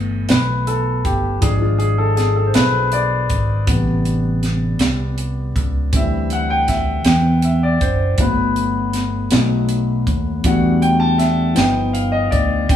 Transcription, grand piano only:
0.00 1.37 E3 soft
0.00 1.38 A3 soft
0.00 1.38 B3 medium
0.29 0.68 B4 medium
0.67 1.06 A4 medium
1.05 1.43 G4 medium
1.40 3.62 F3 soft
1.40 3.63 G#3 soft
1.40 3.63 D4 medium
1.40 1.55 G#4 medium
1.57 1.80 F4 medium
1.57 1.61 G#4 medium
1.78 1.98 G#4 medium
1.98 2.18 A4 medium
2.16 2.36 G#4 medium
2.36 2.47 A4 medium
2.47 2.54 C5 medium
2.55 2.93 B4 medium
2.93 4.01 D5 medium
3.66 4.75 C3 soft
3.66 4.76 G3 soft
3.66 4.76 B3 medium
5.93 8.14 E3 soft
5.93 8.14 G3 soft
5.93 8.15 C4 medium
5.93 6.33 E5 medium
6.33 6.51 F#5 medium
6.50 6.69 G5 medium
6.69 7.03 E5 medium
7.05 7.44 G5 medium
7.44 7.63 E5 medium
7.63 7.82 D5 medium
7.81 8.20 C5 medium
8.20 9.28 F#3 soft
8.20 9.28 A3 soft
8.20 9.28 B3 medium
8.20 10.03 B4 medium
9.31 10.40 F#3 soft
9.31 10.40 A3 soft
9.31 10.41 D#4 medium
10.45 11.53 G3 medium
10.45 11.53 A3 soft
10.45 11.54 D4 soft
10.45 11.54 F#4 medium
10.45 10.84 F#5 medium
10.82 10.99 G5 medium
11.00 11.05 A5 medium
11.18 11.58 E5 medium
11.55 12.65 F3 soft
11.55 12.65 B3 soft
11.55 12.65 D#4 medium
11.55 11.95 G5 medium
11.93 12.13 F5 medium
12.12 12.32 D#5 medium
12.31 12.70 D5 medium
12.69 12.75 D#3 medium
12.69 12.75 C4 soft
12.69 12.75 D4 medium
12.69 12.75 G5 medium

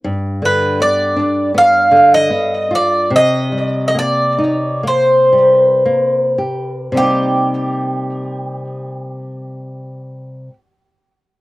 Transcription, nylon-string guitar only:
0.04 3.07 G2 medium
0.42 0.79 D3 soft
0.80 1.16 B3 medium
1.16 1.53 D4 medium
1.54 1.91 B3 medium
1.92 2.30 D3 medium
2.30 2.70 B3 medium
2.71 3.10 F4 medium
3.10 6.91 C3 medium
3.52 3.94 G3 medium
3.95 4.37 A#3 medium
4.38 4.83 D#4 medium
4.83 5.31 A#3 medium
5.33 5.83 G3 medium
5.85 6.38 A#3 medium
6.38 6.94 G4 soft
6.92 10.48 C3 medium
6.92 10.50 G3 soft
6.96 10.52 A#3 soft
6.96 7.01 C4 soft
7.01 10.57 D#4 medium

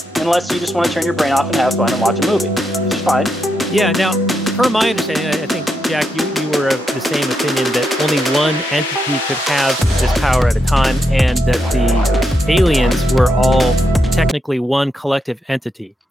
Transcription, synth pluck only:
0.16 0.25 E4 loud
0.50 0.65 E4 medium
0.68 0.73 G4 loud
0.85 0.91 E4 medium
1.02 1.08 F#4 medium
1.19 1.29 B4 medium
1.37 1.46 E5 medium
1.54 1.63 E4 loud
1.88 2.02 E4 medium
2.05 2.11 G4 loud
2.23 2.28 E4 medium
2.40 2.46 F#4 medium
2.57 2.67 B4 medium
2.74 2.84 E5 medium
2.92 3.01 E4 loud
3.26 3.40 E4 medium
3.43 3.49 G4 loud
3.61 3.66 E4 medium
3.78 3.87 B4 loud
3.95 4.05 E4 medium
4.12 4.22 B4 loud
4.30 4.39 E4 loud
4.64 4.78 E4 medium
4.81 4.87 G4 loud
4.98 5.04 E4 medium
5.16 5.22 F#4 medium
5.33 5.43 B4 medium
5.50 5.60 E5 medium
5.68 5.77 E4 loud
6.02 6.16 E4 medium
6.19 6.25 G4 loud
6.37 6.42 E4 medium
6.54 6.60 F#4 medium
6.71 6.81 B4 medium
6.88 6.98 E5 medium
7.06 7.15 E4 loud
7.40 7.54 E4 medium
7.57 7.63 G4 loud
7.74 7.80 E4 medium
7.92 7.97 F#4 medium
8.09 8.18 B4 medium
8.26 8.36 E5 medium
8.43 8.53 E4 loud
8.78 8.92 E4 medium
8.95 9.01 G4 loud
9.13 9.18 E4 medium
9.30 9.35 F#4 medium
9.47 9.56 B4 medium
9.64 9.74 E5 medium

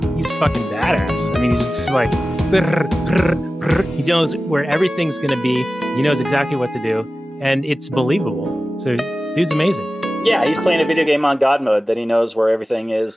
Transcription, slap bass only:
0.03 0.23 E1 loud
0.46 0.53 G#1 medium
0.82 1.03 B1 medium
1.08 1.29 G#1 loud
1.51 1.58 E1 medium
1.78 1.85 E2 medium
2.04 2.11 F1 medium
2.13 2.32 E1 loud
2.39 2.58 E1 loud
2.92 3.11 E1 loud
3.18 3.37 E1 loud
3.71 3.90 E1 loud

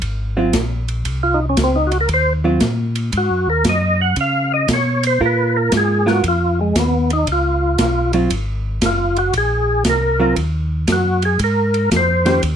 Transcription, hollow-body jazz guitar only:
0.37 0.52 F#3 medium
0.37 0.52 C4 medium
0.37 0.53 F4 medium
2.44 2.60 F#3 medium
2.44 2.60 C4 medium
2.44 2.60 F4 medium
5.21 6.00 F4 medium
5.21 6.00 A#4 medium
6.06 6.22 B3 medium
6.06 6.22 F4 medium
6.06 6.22 A#4 medium
8.14 8.29 F#3 medium
8.14 8.29 C4 medium
8.14 8.29 F4 medium
10.20 10.35 F#3 medium
10.20 10.35 C4 medium
10.20 10.36 F4 medium
12.25 12.41 D#3 medium
12.25 12.41 C#4 medium
12.25 12.41 G4 medium
12.25 12.41 C5 medium

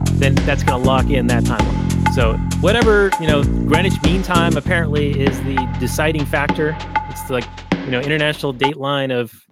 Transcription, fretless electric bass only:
0.00 0.73 F1 medium
0.84 1.50 A#1 loud
1.59 2.72 F1 medium
3.29 3.73 A#1 loud
3.73 3.93 F1 medium
4.04 4.14 F1 loud
4.35 4.54 C2 medium
4.66 8.70 F1 medium

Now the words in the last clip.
Then that's gonna lock in that timeline. So whatever you know, Greenwich Mean Time apparently is the deciding factor. It's like you know international dateline of